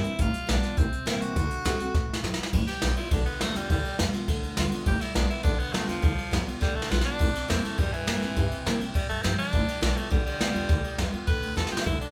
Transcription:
Already playing: G2 E4
0.03 C4 E4, muted upright bass stroke, closed hi-hat
0.19 G1 G3 F4, kick, closed hi-hat
0.34 muted upright bass stroke, closed hi-hat
0.47 B1 G3 B3 D4 F4, snare, closed hi-hat
0.63 B3 F4, snare, closed hi-hat
0.77 C2 C3 C4, kick, closed hi-hat
0.91 muted upright bass stroke, closed hi-hat
1.06 G2 E3 A#3 C4 E4, snare, closed hi-hat
1.21 C#2 F#4, closed hi-hat
1.36 D2 D3, kick, closed hi-hat
1.51 muted upright bass stroke, closed hi-hat
1.65 C3 D3 A3 C4 F#4, kick, snare, closed hi-hat
1.79 C4 F#4, muted upright bass stroke, closed hi-hat
1.94 A2, kick, snare
2.08 A2
2.13 snare
2.23 A2 F#3, snare
2.34 snare
2.39 muted upright bass stroke
2.43 snare
2.53 G1 G3, kick, crash
2.67 G4, muted upright bass stroke, snare, ride
2.82 B1 G3 B3 F4, snare, ride
2.96 B3 E4 F4, ride
3.11 B1 D3 D4, kick, snare, ride
3.26 B3, muted upright bass stroke, ride
3.41 D2 G3 A3 B3 F4, snare, ride
3.55 E2 G3 B3 F4, snare, ride
3.70 D2 G3, kick, ride
3.84 muted upright bass stroke, ride
3.99 F2 G3 B3 F4, snare, ride
4.13 B3 F4, muted upright bass stroke, snare, ride
4.28 D2 D3, kick, snare, ride
4.42 D2, ride
4.57 D2 G3 B3 F4, snare, ride
4.71 B3 F4, muted upright bass stroke, ride
4.86 G1 G3 G4, kick, ride
5.00 E4, muted upright bass stroke, snare, ride
5.14 B1 G3 B3 D4 F4, snare, ride
5.30 E4, muted upright bass stroke, ride
5.43 B1 D3 D4, kick, ride
5.59 B3, muted upright bass stroke, ride
5.73 D2 G3 A3 B3 F4, snare, ride
5.87 E2 F3 B3 F4, snare, ride
6.02 D2 G3, kick, ride
6.18 muted upright bass stroke, ride
6.31 F2 G3 B3 F4, kick, snare, ride
6.46 B3 F4, muted upright bass stroke, ride
6.61 D2 D3 G3, kick, snare
6.75 D2 A3
6.82 snare
6.90 B1 G3 B3 F4, snare
7.01 D4 F4, snare
7.06 B3
7.19 C2 C3, kick, ride
7.35 snare, ride
7.48 E2 E3 A#3 C4 E4, snare, ride
7.63 A3 C4 E4, muted upright bass stroke, snare, ride
7.78 E2 G2 G3, kick, snare, ride
7.93 E3, muted upright bass stroke, ride
8.07 G2 E3 A#3 C4 E4, snare, ride
8.22 A2 C4 E4, snare, ride
8.37 G2 C3, kick, ride
8.51 muted upright bass stroke, ride
8.66 A#2 E3 A#3 C4 E4, snare, ride
8.80 C4 E4, muted upright bass stroke, ride
8.94 G2 E3 G3, kick, ride
9.09 G2 A3, ride
9.23 G2 F3 C4, snare, ride
9.38 D4, ride
9.53 G1 G3, kick, ride
9.68 muted upright bass stroke, snare, ride
9.81 B1 G3 B3 D4 F4, snare, ride
9.95 A3 B3 F4, muted upright bass stroke, ride
10.10 B1 D3 G3, kick, ride
10.25 G3, ride
10.39 D2 G3 B3 F4, snare, ride
10.53 E2 B3 F4, ride
10.69 D2 G3, kick, ride
10.84 muted upright bass stroke, ride
10.98 F2 G3 B3 F4, kick, snare, ride
11.12 B3 F4, muted upright bass stroke, ride
11.27 D2 D3 B4, kick, ride
11.42 D2, ride
11.56 E2 G3 B3 F4 A4, snare
11.67 F4, snare
11.71 B3 G4, muted upright bass stroke
11.77 snare
11.84 D2 D3 E4, kick, ride
12.00 D4, muted upright bass stroke, ride

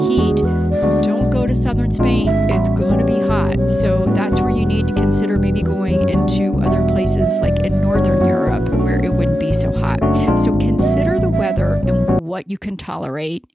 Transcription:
Already playing: A3 C#4 E4 F#4
0.17 E2 G#3 B3 D4 F#4 G#4
0.30 D2
0.43 E2 B4
0.70 D5
0.82 D2 G#3 B3 D4 F#4
1.21 B1
1.47 B1
1.73 G#1
1.99 A#1 G#3 C4 D4 F4
2.24 G1 E5
2.51 A1 G3 B3 C#4 F#4
2.79 C#5
2.89 A1 G3 B3 C#4 G4
3.29 G1
3.54 B1 C#5
3.80 A1
4.06 A2 G3 B3 C#4 F#4 B4
4.32 E1 G3 B3 D4 F#4
4.45 F#1
4.58 E1 B4
4.96 G1 G3 B3 D4 G4
5.36 E1
5.61 E2 B4
5.88 E2 C#5
6.01 F#2
6.13 D2 G3 B3 D4 F#4 D5
6.27 B1
6.53 C#2
6.64 E1 G3 B3 D4 F#4 E5
7.04 F#1
7.18 E5
7.43 E1 D5
7.69 G1 D5
7.94 F#1 G3 B3 D4 F#4 C#5
8.20 F#2 A#3 C#4 E4 F#4
8.47 A#1 B4
8.60 A#1
8.72 B1 A3 C#4 D4 F4 A4
8.79 F#4
8.99 C#5
9.11 B1
9.50 A1
9.76 A1
10.01 F#1 A3 C#4 D4 F#4
10.27 A#1 G#3 C4 D4 F4
10.54 G1
10.79 A1 G3 B3 C#4 F#4 E5
11.18 A1
11.32 E5
11.57 G1 D5
11.83 B1 C#5
12.08 A1 G3 B3 C#4 F#4

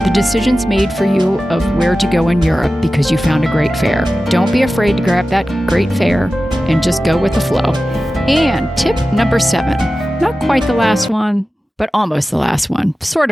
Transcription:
Already playing: G1 G3 A#3 F4 A4 G5
0.16 F5, closed hi-hat
0.37 A#3 F4 A4, closed hi-hat
0.57 kick, closed hi-hat
0.76 D2 D3 E5, kick, cross-stick, closed hi-hat
0.98 D2 A#3 F4 A4 D5, closed hi-hat
1.19 cross-stick, closed hi-hat
1.39 G1 D5, kick, closed hi-hat
1.59 G1 G3 A#3 F4 A4, kick, closed hi-hat
1.80 G5, cross-stick, closed hi-hat
2.00 A#3 F4 A4, closed hi-hat
2.21 kick, closed hi-hat
2.41 D2 D3, kick, cross-stick, closed hi-hat
2.62 D2 A#3 F4 A4, closed hi-hat
2.82 closed hi-hat
3.02 G1 C5, kick, closed hi-hat
3.23 C2 C3 F3 A#3 D4, kick, cross-stick, closed hi-hat
3.44 E5, closed hi-hat
3.64 closed hi-hat
3.70 F5
3.79 E5
3.85 F3 A#3 D4 D5, kick, closed hi-hat
3.96 E5
4.05 G2 D5, kick, cross-stick, closed hi-hat
4.26 G2 F3 A#3 D4 A#4, closed hi-hat
4.46 cross-stick, closed hi-hat
4.66 C2, kick, closed hi-hat
4.87 C2 C3 F3 A#3 D4, kick, closed hi-hat
5.07 cross-stick, closed hi-hat
5.28 closed hi-hat
5.48 F3 A#3 D4, kick, closed hi-hat
5.69 G2, kick, cross-stick, closed hi-hat
5.89 G2 F3 A#3 C#4, closed hi-hat
6.09 F#1, closed hi-hat
6.30 F#1 C5, kick, closed hi-hat
6.50 F1 F2 E3 A3 C4, kick, cross-stick, closed hi-hat
6.71 E5, closed hi-hat
6.92 G4, closed hi-hat
7.12 E3 A3 C4, kick, closed hi-hat
7.32 C2 C3 D5, kick, cross-stick, closed hi-hat
7.53 C2 E3 A3 C4, closed hi-hat
7.73 C5, cross-stick, closed hi-hat
7.94 F1 E3 A3 C4, kick, closed hi-hat
8.14 F1 F2 E3 A3 C4 E5, kick, closed hi-hat
8.35 F5, cross-stick, closed hi-hat
8.55 closed hi-hat
8.76 E3 A3 C4, kick, closed hi-hat
8.96 C2 C3, kick, cross-stick, closed hi-hat
9.17 C2 E3 A3 C4 E5, closed hi-hat
9.38 closed hi-hat
9.58 C2 G5, kick, closed hi-hat
9.79 D2 D3 F#3 C4 D#4 F#5, kick, cross-stick, closed hi-hat
9.99 D#5, closed hi-hat
10.19 closed hi-hat
10.40 F#3 C4 D#4, kick, closed hi-hat
10.60 A1 A2 D5, kick, cross-stick, closed hi-hat
10.81 A1 F#3 C4 D#4 C5, closed hi-hat
11.02 cross-stick, closed hi-hat

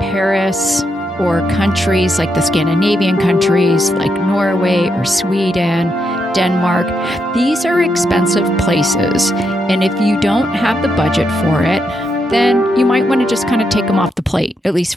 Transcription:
Already playing: G3 D4 F4 A#4 F5
0.88 F2 A3 D5
3.17 G3 G4 A#4
5.45 A3 C4 C5 F5
7.74 G3 D4 F4 A#4
10.03 F2 A3 D5
12.31 G3 F4 G4 A#4

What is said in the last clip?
Paris, or countries like the Scandinavian countries, like Norway or Sweden, Denmark. These are expensive places. And if you don't have the budget for it, then you might want to just kind of take them off the plate, at least